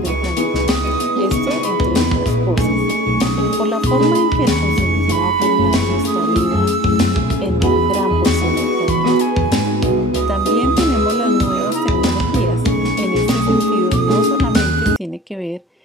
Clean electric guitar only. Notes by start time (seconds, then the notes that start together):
0.06 E4 B4 D#5
0.22 muted clean electric guitar stroke
0.37 E4 B4 D#5
0.54 E4 B4 D#5
0.68 muted clean electric guitar stroke
0.84 E4 B4 D#5
1.00 E4 B4 D#5
1.17 muted clean electric guitar stroke
1.31 muted clean electric guitar stroke
1.47 E4 B4 D#5
1.63 muted clean electric guitar stroke
1.80 muted clean electric guitar stroke
2.12 muted clean electric guitar stroke
2.26 E4 B4 D#5
2.42 muted clean electric guitar stroke
2.56 A3 D#4 G#4
2.75 muted clean electric guitar stroke
2.88 A3 D#4 G#4
3.05 A3 D#4 G#4
3.20 muted clean electric guitar stroke
3.37 A3 D#4 G#4
3.51 A3 D#4 G#4
3.68 muted clean electric guitar stroke
3.82 muted clean electric guitar stroke
3.99 A3 D#4 G#4
4.15 muted clean electric guitar stroke
4.31 muted clean electric guitar stroke
4.63 muted clean electric guitar stroke
4.76 A3 D#4 G#4
4.94 muted clean electric guitar stroke
5.08 A3 E4 G#4
5.26 muted clean electric guitar stroke
5.39 A3 E4 G#4
5.57 A3 E4 G#4
5.71 muted clean electric guitar stroke
5.89 A3 E4 G#4
6.03 A3 E4 G#4
6.19 muted clean electric guitar stroke
6.34 muted clean electric guitar stroke
6.51 A3 E4 G#4
6.66 muted clean electric guitar stroke
6.83 muted clean electric guitar stroke
6.98 muted clean electric guitar stroke
7.14 A3 E4 G#4
7.29 A3 E4 G#4
7.46 muted clean electric guitar stroke
7.60 E4 G#4 D#5
7.78 muted clean electric guitar stroke
7.93 E4 G#4 D#5
8.10 E4 G#4 D#5
8.25 muted clean electric guitar stroke
8.41 E4 G#4 D#5
8.55 E4 G#4 D#5
8.73 muted clean electric guitar stroke
8.87 muted clean electric guitar stroke
9.04 E4 G#4 D#5
9.19 muted clean electric guitar stroke
9.36 muted clean electric guitar stroke
9.67 muted clean electric guitar stroke
9.82 E4 G#4 D#5
10.00 muted clean electric guitar stroke
10.14 E4 B4 D#5
10.31 muted clean electric guitar stroke
10.45 E4 B4 D#5
10.62 E4 B4 D#5
10.76 muted clean electric guitar stroke
10.93 E4 B4 D#5
11.08 E4 B4 D#5
11.24 muted clean electric guitar stroke
11.40 muted clean electric guitar stroke
11.56 E4 B4 D#5
11.72 muted clean electric guitar stroke
11.89 muted clean electric guitar stroke
12.20 muted clean electric guitar stroke
12.34 E4 B4 D#5
12.51 muted clean electric guitar stroke
12.65 A3 D#4 G#4
12.83 muted clean electric guitar stroke
12.97 A3 D#4 G#4
13.14 A3 D#4 G#4
13.46 A3 D#4 G#4
13.60 A3 D#4 G#4
13.77 muted clean electric guitar stroke
13.92 muted clean electric guitar stroke
14.08 A3 D#4 G#4
14.23 muted clean electric guitar stroke
14.40 muted clean electric guitar stroke
14.71 muted clean electric guitar stroke
14.85 A3 D#4 G#4